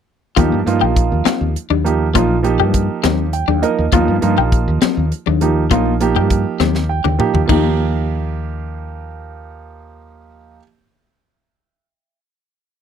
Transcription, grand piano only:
0.36 F3 A#3 D#4 G4
0.66 F3 A#3 D#4 F4
1.84 F3 A#3 D#4 G4
2.14 F3 A#3 D#4 F4
2.43 F3 A#3 D#4 G4
3.33 G5
3.62 F3 A#3 D#4 A#4 D#5
3.93 F3 A#3 D#4 F4
4.21 F3 A#3 D#4 F4
5.41 F3 A#3 D#4 G4
5.71 F3 A#3 D#4 F4
6.00 F3 A#3 D#4 G4
6.89 G5
7.18 F3 A#3 D#4 G4
7.46 F3 A#3
7.50 D#4 G4

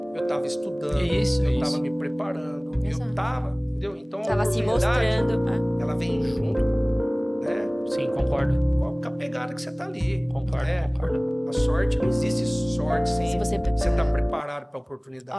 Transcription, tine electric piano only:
Already playing: F4 A4 D5 F5
0.19 F4 C5
1.10 D4 B4
1.56 E3 B3 D4
4.27 F#4 D5
4.72 F4 C5
5.18 A#3 C4 D4 A#4
6.09 C4 A4
6.55 A3 C4 D4 F4 C5
7.00 D4 A#4
7.46 F4 D5
7.92 E4 C5
8.37 B2 E3 D4
11.03 B4
11.10 C4 A4
11.55 D4 B4
12.00 A3 C4 D4 F4 C5
12.90 A4 F5
13.81 F4 D5

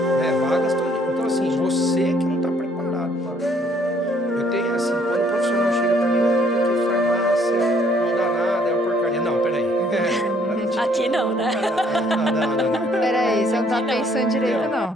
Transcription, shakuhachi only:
Already playing: C5
3.41 D5
4.08 C5
4.29 A#4
5.16 D5
6.02 C5
6.90 D5
7.59 E5
7.80 D5

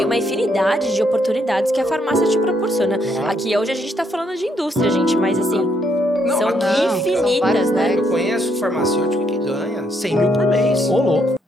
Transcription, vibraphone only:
Already playing: G4
0.48 D5
0.81 C5
1.82 A#4
2.16 A4
2.49 B4
2.81 G4
4.76 F#4
4.82 E4
5.15 F#4
5.83 D5
6.16 C#5
7.16 B4
7.47 A4
7.81 G#4
8.15 F#4
10.17 D#5
10.71 C#5
11.16 C5

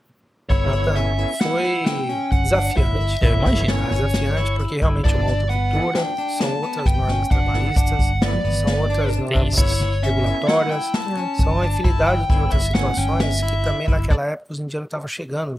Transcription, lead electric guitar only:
0.49 C#5
0.95 E5
1.41 F#5
1.86 G5
2.32 F#5
2.77 E5
3.23 E5
3.69 C#5
5.04 D5
5.49 F#5
5.95 G5
6.40 A5
6.80 A5
6.86 G5
7.31 F#5
7.77 F#5
8.22 D5
9.58 C#5
10.03 E5
10.48 F#5
10.70 G5
10.94 A5
11.85 A5
12.07 G5
12.52 E5
12.75 F#5
12.98 G5
13.21 E5
14.11 D5

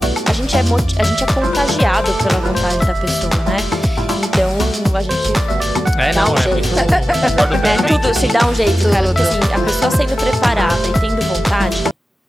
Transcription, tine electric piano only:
1.02 E5
1.28 D5
1.42 C5
1.53 B4
1.79 C5
2.04 A4
2.43 B4
2.55 C5
2.80 E5
5.09 C5
5.35 D5
5.48 E5
5.60 D5
5.85 F#5
7.13 E5
7.38 F#5
7.52 G5
7.63 F#5
7.89 A5
9.16 E5
9.41 D5
9.55 C5
9.67 B4
9.92 C5
10.18 A4
10.57 B4
10.69 C5
10.94 E5

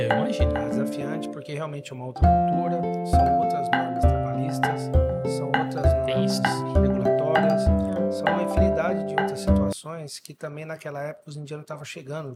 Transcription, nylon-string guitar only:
Already playing: D3
0.11 A3
0.41 D3
0.72 A3
1.00 F4
2.23 F3
2.53 C4
2.83 A4
3.13 C4
3.42 A4
3.72 C4
4.03 C3
4.34 C4
4.64 A4
4.95 C4
5.25 A4
5.54 C4
5.85 C3
6.15 G3
6.46 E4
6.76 G3
7.05 G4
7.37 G3
7.68 G2
7.98 G3
8.28 E4
8.59 G3
8.89 G4
9.18 G3
9.47 G2

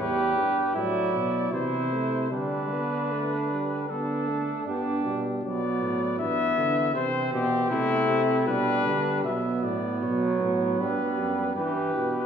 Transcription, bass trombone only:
0.00 E2
0.38 G2
0.75 A2
1.14 B2
1.52 C3
2.31 D3
3.89 D3
4.67 G2
5.05 B2
5.44 B2
5.82 A2
6.19 G2
6.57 D3
6.95 C3
7.33 B2
7.70 C3
8.09 C3
8.48 B2
8.86 D3
9.24 B2
9.63 A2
10.02 B2
10.40 A2
10.79 G2
11.17 F#2
11.55 G2

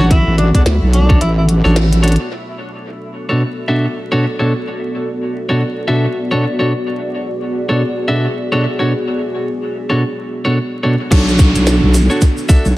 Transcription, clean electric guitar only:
0.00 D4 F#4 A4 C#5
1.09 D4 F#4 A4 C#5
1.64 D4 F#4 A4 C#5
2.03 D4 F#4 A4 C#5
3.29 B2 D4 F#4 A4 C#5
3.68 B2 D4 F#4 A4 E5
4.12 B2 D4 F#4 A4 C#5
4.39 B2 D4 F#4 A4 C#5
5.49 B2 D4 F#4 A4 C#5
5.88 B2 D4 F#4 A4 E5
6.31 B2 D4 F#4 A4 C#5
6.59 B2 D4 F#4 A4 C#5
7.69 B2 D4 F#4 A4 C#5
8.08 B2 D4 F#4 A4 E5
8.52 B2 D4 F#4 A4 C#5
8.79 B2 D4 F#4 A4 C#5
9.89 B2 D4 F#4 A4 C#5
10.45 B2 D4 F#4 A4 C#5
10.83 B2 D4 F#4 A4 C#5
11.11 D4 F#4 A4 C#5
12.10 D4 F#4 A4 C#5
12.49 D4 F#4 A4 E5

